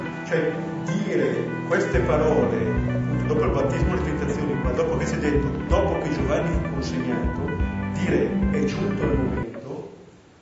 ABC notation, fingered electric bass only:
X:1
M:4/4
L:1/16
Q:1/4=127
K:Em
V:1 name="Fingered electric bass" clef=bass
z16 | B,,, B,,,3 F,, z B,,3 B,,,4 B,, A,,, z | D,, D,,3 A,,, z D,3 D,,4 D, D,, z | E,, E,,3 B,,, z E,3 E,,4 E, F,, z |
G,, G,,3 D,, z G,3 G,, A,,,2 B,,,2 D,,2 |]